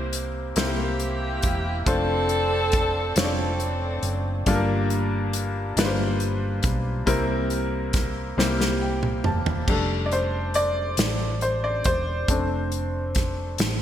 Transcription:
Already playing: C2 C3 A#3 C4 E4 G4 C5
0.13 closed hi-hat
0.56 C2 A#3 C4 E4 G4 C5, snare, closed hi-hat
1.00 closed hi-hat
1.42 E1, kick, closed hi-hat
1.86 F1 A3 C4 D4 F4 A4 C5, kick, closed hi-hat
2.29 closed hi-hat
2.72 kick, closed hi-hat
3.16 F1 A3 C4 D4 F4 A4 C#5, snare, closed hi-hat
3.24 D5
3.60 closed hi-hat
4.02 F#1, closed hi-hat
4.46 G1 G2 G3 A#3 D4 F4 A4, kick, closed hi-hat
4.54 A#4
4.90 closed hi-hat
5.33 closed hi-hat
5.76 G1 G3 A#3 D4 F4 B4, snare, closed hi-hat
5.85 C5
6.20 closed hi-hat
6.63 B1, kick, closed hi-hat
7.06 C2 C3 G3 A#3 C4 E4 A#4, kick, closed hi-hat
7.50 closed hi-hat
7.93 kick, snare, closed hi-hat
8.37 C2 G3 A#3 C4 E4 G4, snare
8.61 snare
8.81 G5
9.03 mid tom
9.24 E1 A5, mid tom
9.46 floor tom
9.68 F1 G3 A3 D4 A4, kick, crash
10.06 D5
10.12 C5, closed hi-hat
10.54 D5, closed hi-hat
10.97 A1, snare, closed hi-hat
11.41 C5, closed hi-hat
11.64 D5
11.84 E1 C5, kick, closed hi-hat
12.28 F1 A3 C4 D4, kick, closed hi-hat
12.72 closed hi-hat
13.15 kick, snare, closed hi-hat
13.58 A1, snare, closed hi-hat

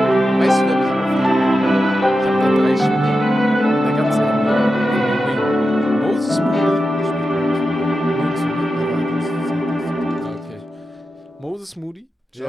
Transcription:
Already playing: C2 C3 C4 E5
0.06 G3 G4
0.45 D4 G4 C5 G5
0.83 G2 E4 G4
1.23 G3 C4 A5
1.62 G2 G3 B4
2.01 C4 G4 C5 G5
2.40 G3 G4 A4
2.80 D2 D3 A3 A4 F#5
3.21 C4 B4
3.63 D4 A4
4.04 A2 D4 E5
4.47 A3 C4 F#4 B4 D5
4.92 A2 C4
5.36 A3 D4 F#4 A4
5.83 C4 D4
6.28 E2 E3 D4 G4 E5
6.36 E3 B3
6.43 B3 D4
6.50 D4 E4
6.57 G4
6.64 D5

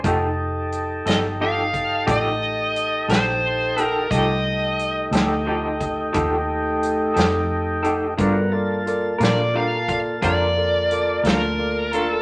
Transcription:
0.04 F1 F3 D#4 G4 A4, kick, closed hi-hat
0.72 closed hi-hat
1.06 G1 D#4 G4 A4 D#5, snare, closed hi-hat
1.40 F3 D#4 G4 A4 F5
1.74 kick, closed hi-hat
2.07 A1 F3 D#4 G4 A4, kick, closed hi-hat
2.11 D#5
2.76 closed hi-hat
3.08 A#1 D#4 G4 A4 C5, snare, closed hi-hat
3.77 D#4 G4 A4, closed hi-hat
3.83 A#4
4.11 C2 F3 A3 D#4 G4 A4 D#5, kick, closed hi-hat
4.79 closed hi-hat
5.11 D2 D#4 G4 A4, closed hi-hat
5.15 snare
5.46 F3 D#4 G4 A4
5.81 kick, closed hi-hat
6.13 D#2 F3 D#4 G4 A4, kick, closed hi-hat
6.83 closed hi-hat
7.14 F2 D#4 G4 A4, closed hi-hat
7.19 snare
7.83 D#4 G4 A4, closed hi-hat
8.17 G2 G3 B3 D4 F4 F#4 A4 A#4 D5, kick, closed hi-hat
8.52 A#3 F4 A4 A#4 D5 A5
8.86 F4 A4 A#4 D5, closed hi-hat
9.19 A#2 D4 F4 A4 A#4 D5, closed hi-hat
9.23 A#4 D5, snare
9.54 G3 D4 F4 A4 A#4 F5
9.88 F4 A4 A#4 D5 F5, kick, closed hi-hat
10.22 F2 G3 D4 F4 A4 A#4 D5, kick, closed hi-hat
10.57 F4 A4 A#4 D5
10.91 F4 A4 A#4 D5, closed hi-hat
11.23 D2 D4 F4 A4 A#4 D5, snare, closed hi-hat
11.59 F4 A4 A#4 D5
11.92 D4 F4 A4 A#4 D5, closed hi-hat

